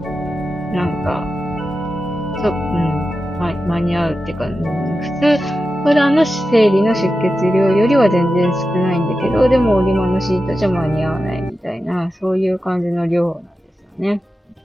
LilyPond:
<<
  \new Staff \with { instrumentName = "Pipe organ" } { \time 3/4 \key d \major \tempo 4 = 79 <fis' d'' fis''>4 <a' fis'' a''>4 <b' b''>4 | <a' fis'' a''>4 <d' a' d''>4. r8 | <fis' d'' fis''>4 <a' fis'' a''>4 <b' b''>4 | <a' e'' a''>4 <b' b''>4 <cis'' a'' cis'''>4 |
<b' g'' b''>4 <a' a''>4 <g' d'' g''>4 | }
  \new Staff \with { instrumentName = "Pipe organ" } { \clef bass \time 3/4 \key d \major <d fis a d'>2. | <fis,, fis, fis a d'>2. | <d fis a d'>2. | <cis e a e'>2. |
<b,, b, g d'>2. | }
>>